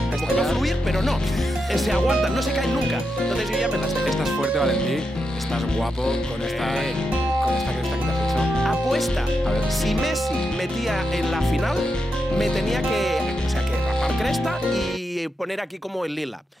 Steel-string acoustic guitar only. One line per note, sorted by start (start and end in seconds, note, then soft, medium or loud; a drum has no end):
0.00 0.10 A#3 soft
0.00 0.11 C4 soft
0.00 0.11 E4 medium
0.11 muted steel-string acoustic guitar stroke medium
0.29 0.45 A#3 medium
0.29 0.46 C#4 medium
0.29 0.47 F4 medium
0.29 0.46 C5 medium
0.47 0.64 A#3 soft
0.47 0.65 C#4 medium
0.47 0.65 F4 medium
0.47 0.63 C5 medium
0.65 0.84 C#4 soft
0.65 0.83 F4 soft
0.65 0.82 C5 soft
0.83 1.18 C3 medium
0.83 1.18 D#3 medium
0.83 1.19 G#3 medium
0.83 1.19 C4 medium
0.83 1.20 F4 medium
1.19 1.37 C3 medium
1.19 1.37 D#3 medium
1.19 1.37 G#3 medium
1.19 1.37 C4 medium
1.19 1.35 F4 medium
1.37 1.54 G#3 soft
1.37 1.54 C4 medium
1.37 1.54 F4 medium
1.55 muted steel-string acoustic guitar stroke medium
1.73 1.89 F3 medium
1.73 1.90 G#3 medium
1.73 1.91 C4 medium
1.73 1.91 F4 medium
1.90 2.08 F3 soft
1.90 2.09 G#3 soft
1.90 2.09 C4 medium
1.90 2.08 F4 medium
2.09 2.28 G#3 soft
2.09 2.27 C4 soft
2.09 2.26 F4 medium
2.27 2.62 C3 medium
2.27 2.62 E3 medium
2.27 2.63 A#3 medium
2.27 2.63 C4 medium
2.27 2.64 E4 medium
2.63 2.80 C3 medium
2.63 2.81 E3 medium
2.63 2.81 A#3 medium
2.63 2.81 C4 medium
2.63 2.80 E4 medium
2.81 2.98 A#3 soft
2.81 2.99 C4 medium
2.81 2.98 E4 medium
2.99 muted steel-string acoustic guitar stroke medium
3.17 3.33 A#3 medium
3.17 3.34 C#4 medium
3.17 3.35 F4 medium
3.17 3.34 C5 medium
3.35 3.52 A#3 soft
3.35 3.53 C#4 soft
3.35 3.53 F4 medium
3.35 3.52 C5 medium
3.53 3.72 C#4 soft
3.53 3.71 F4 soft
3.53 3.70 C5 soft
3.71 4.06 C3 medium
3.71 4.06 D#3 medium
3.71 4.07 G#3 medium
3.71 4.07 C4 medium
3.71 4.08 F4 medium
4.07 4.24 C3 medium
4.07 4.25 D#3 medium
4.07 4.25 G#3 medium
4.07 4.25 C4 medium
4.07 4.24 F4 medium
4.25 4.42 G#3 soft
4.25 4.43 C4 soft
4.25 4.42 F4 medium
4.43 muted steel-string acoustic guitar stroke medium
4.60 4.77 F3 medium
4.60 4.78 G#3 medium
4.60 4.78 C4 medium
4.60 4.78 F4 medium
4.79 4.96 F3 soft
4.79 4.97 G#3 medium
4.79 4.96 C4 medium
4.79 4.95 F4 medium
4.96 5.15 G#3 soft
4.96 5.14 C4 soft
4.96 5.14 F4 soft
5.14 5.48 C3 medium
5.14 5.49 E3 medium
5.14 5.50 A#3 medium
5.14 5.50 C4 medium
5.14 5.51 E4 medium
5.50 5.67 C3 medium
5.50 5.68 E3 medium
5.50 5.68 A#3 medium
5.50 5.68 C4 medium
5.50 5.67 E4 medium
5.68 5.85 A#3 soft
5.68 5.86 C4 soft
5.68 5.85 E4 medium
5.86 muted steel-string acoustic guitar stroke medium
6.04 6.21 A#3 medium
6.04 6.22 C#4 medium
6.04 6.22 F4 medium
6.04 6.21 C5 medium
6.22 6.39 A#3 soft
6.22 6.40 C#4 soft
6.22 6.40 F4 medium
6.22 6.38 C5 medium
6.40 6.58 C#4 soft
6.40 6.58 F4 soft
6.40 6.57 C5 soft
6.57 6.92 C3 medium
6.57 6.92 D#3 medium
6.57 6.93 G#3 medium
6.57 6.94 C4 medium
6.57 6.94 F4 medium
6.93 7.11 C3 medium
6.93 7.11 D#3 medium
6.93 7.11 G#3 medium
6.93 7.11 C4 medium
6.93 7.10 F4 medium
7.11 7.29 G#3 soft
7.11 7.29 C4 soft
7.11 7.29 F4 soft
7.29 muted steel-string acoustic guitar stroke medium
7.47 7.64 F3 medium
7.47 7.65 G#3 medium
7.47 7.65 C4 medium
7.47 7.65 F4 medium
7.65 7.82 F3 medium
7.65 7.83 G#3 medium
7.65 7.83 C4 medium
7.65 7.82 F4 medium
7.83 8.01 G#3 soft
7.83 8.01 C4 soft
7.83 8.00 F4 medium
8.01 8.35 C3 medium
8.01 8.36 E3 medium
8.01 8.37 A#3 medium
8.01 8.37 C4 medium
8.01 8.37 E4 medium
8.37 8.54 C3 medium
8.37 8.54 E3 medium
8.37 8.55 A#3 medium
8.37 8.55 C4 medium
8.37 8.53 E4 medium
8.55 8.72 A#3 soft
8.55 8.73 C4 soft
8.55 8.72 E4 medium
8.73 muted steel-string acoustic guitar stroke medium
8.90 9.07 A#3 medium
8.90 9.08 C#4 medium
8.90 9.08 F4 medium
8.90 9.07 C5 medium
9.08 9.25 A#3 soft
9.08 9.26 C#4 medium
9.08 9.26 F4 medium
9.08 9.25 C5 medium
9.26 9.45 C#4 soft
9.26 9.44 F4 soft
9.26 9.43 C5 medium
9.44 9.78 C3 medium
9.44 9.79 D#3 medium
9.44 9.79 G#3 medium
9.44 9.80 C4 medium
9.44 9.80 F4 medium
9.79 9.97 C3 medium
9.79 9.97 D#3 medium
9.79 9.97 G#3 medium
9.79 9.97 C4 medium
9.79 9.96 F4 medium
9.97 10.15 G#3 soft
9.97 10.15 C4 soft
9.97 10.15 F4 medium
10.15 muted steel-string acoustic guitar stroke medium
10.33 10.49 F3 medium
10.33 10.50 G#3 medium
10.33 10.51 C4 medium
10.33 10.50 F4 medium
10.50 10.68 F3 soft
10.50 10.69 G#3 medium
10.50 10.68 C4 medium
10.50 10.67 F4 medium
10.68 10.87 G#3 soft
10.68 10.86 C4 soft
10.68 10.86 F4 medium
10.86 11.21 C3 medium
10.86 11.21 E3 medium
10.86 11.22 A#3 medium
10.86 11.22 C4 medium
10.86 11.23 E4 medium
11.22 11.40 C3 medium
11.22 11.40 E3 medium
11.22 11.40 A#3 medium
11.22 11.40 C4 medium
11.22 11.39 E4 medium
11.40 11.57 A#3 soft
11.40 11.58 C4 soft
11.40 11.57 E4 medium
11.58 muted steel-string acoustic guitar stroke medium
11.76 11.92 A#3 medium
11.76 11.93 C#4 medium
11.76 11.94 F4 medium
11.76 11.93 C5 medium
11.93 12.11 A#3 soft
11.93 12.11 C#4 soft
11.93 12.11 F4 soft
11.93 12.10 C5 medium
12.11 12.30 C#4 soft
12.11 12.29 F4 soft
12.11 12.29 C5 medium
12.29 12.64 C3 medium
12.29 12.65 D#3 medium
12.29 12.65 G#3 medium
12.29 12.65 C4 medium
12.29 12.66 F4 medium
12.65 12.83 C3 medium
12.65 12.83 D#3 medium
12.65 12.83 G#3 medium
12.65 12.83 C4 medium
12.65 12.82 F4 medium
12.83 13.01 G#3 soft
12.83 13.01 C4 soft
12.83 13.01 F4 medium
13.01 muted steel-string acoustic guitar stroke medium
13.19 13.36 F3 medium
13.19 13.36 G#3 medium
13.19 13.37 C4 medium
13.19 13.36 F4 medium
13.37 13.54 F3 soft
13.37 13.54 G#3 medium
13.37 13.55 C4 medium
13.37 13.53 F4 medium
13.55 13.73 G#3 soft
13.55 13.73 C4 soft
13.55 13.72 F4 soft
13.73 14.07 C3 medium
13.73 14.08 E3 medium
13.73 14.08 A#3 medium
13.73 14.09 C4 medium
13.73 14.09 E4 medium
14.08 14.26 C3 medium
14.08 14.26 E3 medium
14.08 14.26 A#3 medium
14.08 14.27 C4 medium
14.08 14.25 E4 medium
14.26 14.43 A#3 soft
14.26 14.44 C4 soft
14.26 14.43 E4 medium
14.44 muted steel-string acoustic guitar stroke medium
14.62 14.79 A#3 medium
14.62 14.79 C#4 medium
14.62 14.80 F4 medium
14.62 14.79 C5 medium
14.80 14.97 A#3 medium
14.80 14.97 C#4 medium
14.80 14.98 F4 medium
14.80 14.96 C5 medium